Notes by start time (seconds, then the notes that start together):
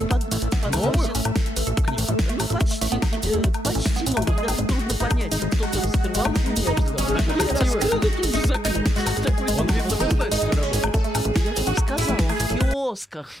Already playing: A3 A4 E5 E6
0.00 E1 A4, closed hi-hat
0.11 A3, kick, closed hi-hat, cabasa, high woodblock
0.21 closed hi-hat, cabasa
0.31 A1 A3, open hi-hat, cabasa
0.42 A1, closed hi-hat, cabasa
0.52 B3, kick, snare, closed hi-hat, cabasa
0.63 A3, closed hi-hat, cabasa
0.73 C#2 B4, open hi-hat, cabasa, high woodblock
0.83 C#2 C#4, closed hi-hat, cabasa
0.94 A3, kick, closed hi-hat, cabasa
1.04 A3, closed hi-hat, cabasa
1.15 A1 C#4, open hi-hat, cabasa
1.25 A1 A3, closed hi-hat, cabasa, high woodblock
1.36 A4, kick, snare, closed hi-hat, cabasa
1.46 closed hi-hat, cabasa
1.56 A1 B4, open hi-hat, cabasa
1.67 A1 A4, closed hi-hat, cabasa
1.77 A4, kick, closed hi-hat, cabasa
1.88 A3, closed hi-hat, cabasa, high woodblock
1.98 A1, open hi-hat, cabasa
2.08 A1 A3, closed hi-hat, cabasa
2.19 A4, kick, snare, closed hi-hat, cabasa
2.29 A3, closed hi-hat, cabasa
2.40 A1, open hi-hat, cabasa, high woodblock
2.50 A1 A4, closed hi-hat, cabasa
2.60 A3, kick, closed hi-hat, cabasa
2.71 A3, closed hi-hat, cabasa
2.81 A1 A3, open hi-hat, cabasa
2.92 A1 B3, closed hi-hat, cabasa
3.02 A4, kick, snare, closed hi-hat, cabasa, high woodblock
3.13 A3, closed hi-hat, cabasa
3.23 E1, open hi-hat, cabasa
3.33 E1 A4, closed hi-hat, cabasa
3.44 A3, kick, closed hi-hat, cabasa
3.54 closed hi-hat, cabasa, high woodblock
3.65 A1 A3, open hi-hat, cabasa
3.75 A1 C#4, closed hi-hat, cabasa
3.86 A3, kick, snare, closed hi-hat, cabasa
3.95 B3, snare, closed hi-hat, cabasa
4.06 A1 C#4, closed hi-hat, open hi-hat, cabasa
4.12 closed hi-hat
4.17 A1 A3, closed hi-hat, cabasa, high woodblock
4.22 closed hi-hat
4.27 G#3 G#4, kick, closed hi-hat, cabasa
4.37 G#3 G#4, closed hi-hat, cabasa
4.41 D#5
4.48 G#1 C4, open hi-hat, cabasa, high woodblock
4.58 G#1 G#3, closed hi-hat, cabasa
4.69 F#4 G#4, kick, snare, closed hi-hat, cabasa
4.79 D#6, closed hi-hat, cabasa
4.89 G#1 A4, open hi-hat, cabasa
5.00 G#1 A3 D#4, closed hi-hat, cabasa
5.10 G#4, kick, closed hi-hat, cabasa, high woodblock
5.21 G#3, closed hi-hat, cabasa
5.31 G#1 D#4, open hi-hat, cabasa
5.41 G#1 G#3, closed hi-hat, cabasa
5.52 G#4, kick, snare, closed hi-hat, cabasa
5.63 G#3 F#4, closed hi-hat, cabasa, high woodblock
5.73 G#1, open hi-hat, cabasa
5.83 G#1 G#4, closed hi-hat, cabasa
5.94 G#3 F#4, kick, closed hi-hat, cabasa
6.03 G#3, closed hi-hat, cabasa
6.14 G#1 G#3, open hi-hat, cabasa
6.25 G#1 A3, closed hi-hat, cabasa, high woodblock
6.35 D#4 G#4, kick, snare, closed hi-hat, cabasa
6.46 G#3, closed hi-hat, cabasa
6.56 F#1, open hi-hat, cabasa
6.66 F#1 D#4 G#4, closed hi-hat, cabasa
6.77 G#3, kick, closed hi-hat, cabasa, high woodblock
6.88 closed hi-hat, cabasa
6.98 G#1 G#3 C#4, open hi-hat, cabasa
7.09 G#1, closed hi-hat, cabasa
7.19 A3, kick, snare, closed hi-hat, cabasa
7.29 G#3 D#4, closed hi-hat, cabasa
7.40 C#2 A4, open hi-hat, cabasa, high woodblock
7.50 C#2 C4, closed hi-hat, cabasa
7.60 G#3 G#4, kick, closed hi-hat, cabasa
7.71 G#3, closed hi-hat, cabasa
7.81 G#1 C4, open hi-hat, cabasa
7.91 G#1 G#3, closed hi-hat, cabasa, high woodblock
8.02 F#4 G#4, kick, snare, closed hi-hat, cabasa
8.12 closed hi-hat, cabasa
8.23 G#1 A4, open hi-hat, cabasa
8.33 G#1 A3 D#4, closed hi-hat, cabasa
8.44 G#4, kick, closed hi-hat, cabasa
8.54 G#3, closed hi-hat, cabasa, high woodblock
8.65 G#1 D#4, open hi-hat, cabasa
8.75 G#1 G#3, closed hi-hat, cabasa
8.86 G#4, kick, snare, closed hi-hat, cabasa
8.95 G#3 F#4, closed hi-hat, cabasa
9.06 G#1, open hi-hat, cabasa, high woodblock
9.17 G#1 G#4, closed hi-hat, cabasa
9.27 G#3 G#4, kick, closed hi-hat, cabasa
9.38 G#3, closed hi-hat, cabasa
9.48 G#1 G#3, open hi-hat, cabasa
9.58 G#1 A3, closed hi-hat, cabasa
9.69 F#4 G#4, kick, snare, closed hi-hat, cabasa, high woodblock
9.79 G#3, open hi-hat, cabasa
9.90 F#1, open hi-hat, cabasa
10.00 F#1 D#4 G#4, closed hi-hat, cabasa
10.10 G#3, kick, closed hi-hat, cabasa
10.21 closed hi-hat, cabasa, high woodblock
10.31 G#1 G#3 D#4, open hi-hat, cabasa
10.42 G#1, closed hi-hat, cabasa
10.52 G#3, kick, snare, closed hi-hat, cabasa
10.63 G#3 C#4, closed hi-hat, cabasa
10.73 G#1 G#3, open hi-hat, cabasa
10.83 G#1 A3, closed hi-hat, cabasa, high woodblock
10.94 A3 A4, kick, closed hi-hat, cabasa
11.04 A3 E5, closed hi-hat, cabasa
11.15 A1 C#4, open hi-hat, cabasa, high woodblock
11.25 A1 A3, closed hi-hat, cabasa
11.36 G#4 A4, kick, snare, closed hi-hat, cabasa
11.46 closed hi-hat, cabasa
11.56 A1 B4, open hi-hat, cabasa
11.67 A1 B3 F#4, closed hi-hat, cabasa
11.77 A4, kick, closed hi-hat, cabasa, high woodblock
11.88 A3, closed hi-hat, cabasa
11.98 A1 E4, open hi-hat, cabasa
12.09 A1 A3, closed hi-hat, cabasa
12.19 A4, kick, snare, closed hi-hat, cabasa
12.29 A3 G#4, closed hi-hat, cabasa, high woodblock
12.40 A1, open hi-hat, cabasa
12.50 A1 A4, closed hi-hat, cabasa
12.60 A3 B4, kick, closed hi-hat, cabasa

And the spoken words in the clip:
под, подносит. Новых книг. Ну, почти, э, почти новых. Даже трудно понять, их кто-то раскрывал или не раскрывал. Или детективы. раскрыл и тут же закрыл. Такой Он, видно, в возможно. издательстве работает. Да я же вам сказал, он в киосках.